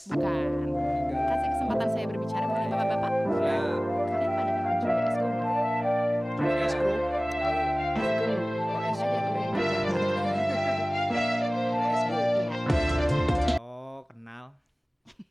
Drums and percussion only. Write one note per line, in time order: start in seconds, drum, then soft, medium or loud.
12.70 kick loud
12.70 closed hi-hat medium
12.70 crash loud
12.89 closed hi-hat medium
13.09 closed hi-hat medium
13.29 kick medium
13.29 closed hi-hat medium
13.35 closed hi-hat medium
13.42 closed hi-hat medium
13.48 snare loud
13.48 closed hi-hat medium